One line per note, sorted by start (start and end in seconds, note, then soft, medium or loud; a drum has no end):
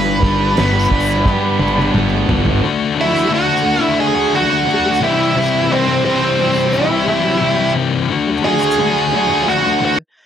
0.00 0.21 G1 medium
0.00 1.61 G2 medium
0.00 1.91 B4 medium
0.23 0.55 G1 medium
0.23 1.93 G3 medium
0.23 1.60 D4 medium
0.23 kick medium
0.57 0.90 G1 medium
0.57 2.28 B3 medium
0.57 1.26 B3 medium
0.57 snare loud
0.57 open hi-hat soft
0.91 1.23 G1 medium
0.91 2.64 G3 medium
0.91 1.59 D4 medium
0.91 kick medium
1.26 1.58 G2 medium
1.26 1.93 B3 medium
1.26 2.63 G4 medium
1.26 kick loud
1.26 snare medium
1.59 1.91 G1 medium
1.59 2.63 D4 medium
1.59 2.64 D4 medium
1.59 high tom medium
1.78 high tom medium
1.94 2.26 G1 medium
1.94 2.62 G3 medium
1.94 2.64 B3 medium
1.94 mid tom medium
2.28 2.60 G1 medium
2.28 2.64 D3 medium
2.28 2.63 B3 medium
2.28 floor tom medium
2.45 floor tom medium
2.62 2.95 D3 medium
2.62 2.96 A3 loud
2.62 2.97 D4 loud
2.62 2.98 F#4 loud
2.96 3.28 D3 medium
2.96 3.15 A3 medium
2.96 3.13 D4 medium
2.96 3.12 F#4 medium
3.01 3.34 E4 loud
3.13 3.29 A3 medium
3.13 3.30 D4 medium
3.13 3.31 F#4 medium
3.29 3.63 D3 loud
3.29 3.65 A3 loud
3.29 3.65 D4 loud
3.29 3.66 F#4 medium
3.34 3.82 F#4 loud
3.64 4.17 D3 medium
3.64 3.83 A3 medium
3.64 3.81 D4 medium
3.64 3.80 F#4 medium
3.81 4.16 A3 medium
3.81 4.15 D4 medium
3.81 3.98 E4 loud
3.81 4.13 F#4 medium
4.00 4.36 G#4 loud
4.15 4.32 A3 medium
4.15 4.33 D4 medium
4.15 4.35 F#4 medium
4.32 4.65 D3 medium
4.32 4.52 A3 medium
4.32 4.50 D4 medium
4.32 5.03 F#4 loud
4.32 4.48 F#4 medium
4.50 4.66 A3 medium
4.50 4.67 D4 medium
4.50 4.68 F#4 medium
4.66 5.00 D3 loud
4.66 5.00 A3 loud
4.66 5.01 D4 loud
4.66 5.01 F#4 loud
5.00 5.34 C3 medium
5.00 5.35 E3 medium
5.00 5.36 G3 medium
5.00 5.37 C4 loud
5.00 5.74 E4 medium
5.00 5.37 G4 loud
5.36 6.03 C3 medium
5.36 5.69 E3 loud
5.36 5.70 G3 medium
5.36 5.71 C4 loud
5.36 5.72 G4 loud
5.70 6.04 E3 medium
5.70 5.89 G3 medium
5.70 6.04 C4 medium
5.70 5.88 C4 medium
5.70 5.86 G4 loud
5.87 6.05 G3 medium
5.87 6.05 C4 medium
5.87 6.06 G4 medium
6.04 6.73 C3 loud
6.04 6.37 E3 loud
6.04 6.38 G3 loud
6.04 6.76 C4 medium
6.04 6.40 C4 loud
6.04 6.40 G4 loud
6.38 6.90 E3 medium
6.38 6.58 G3 medium
6.38 6.57 C4 medium
6.38 6.55 G4 medium
6.56 6.92 G3 medium
6.56 6.90 C4 medium
6.56 6.89 G4 medium
6.73 7.72 E4 medium
6.90 7.07 G3 medium
6.90 7.08 C4 medium
6.90 7.08 G4 medium
7.07 7.41 E3 medium
7.07 7.26 G3 medium
7.07 7.25 C4 medium
7.07 7.23 G4 medium
7.24 7.41 G3 medium
7.24 7.42 C4 medium
7.24 7.43 G4 medium
7.40 8.08 C3 loud
7.40 7.73 E3 medium
7.40 7.75 G3 loud
7.40 7.76 C4 loud
7.40 7.77 G4 loud
7.75 8.08 E3 medium
7.75 8.08 G3 medium
7.75 8.09 C4 medium
7.75 8.09 G4 medium
8.09 8.42 D3 medium
8.09 8.44 A3 loud
8.09 8.44 D4 loud
8.09 8.46 F#4 loud
8.44 8.77 D3 medium
8.44 8.62 A3 medium
8.44 8.61 D4 medium
8.44 8.59 F#4 medium
8.44 9.51 G#4 loud
8.60 8.78 A3 medium
8.60 8.79 D4 medium
8.60 8.80 F#4 medium
8.78 9.11 D3 loud
8.78 9.12 A3 loud
8.78 9.14 D4 loud
8.78 9.14 F#4 loud
9.13 9.64 D3 medium
9.13 9.31 A3 medium
9.13 9.30 D4 medium
9.13 9.28 F#4 medium
9.30 9.65 A3 medium
9.30 9.64 D4 medium
9.30 9.62 F#4 medium
9.49 9.84 F#4 loud
9.63 9.80 A3 medium
9.63 9.81 D4 medium
9.63 9.82 F#4 medium
9.80 9.99 D3 medium
9.80 9.98 A3 medium
9.80 9.97 D4 medium
9.80 9.96 F#4 medium
9.85 9.99 F#4 loud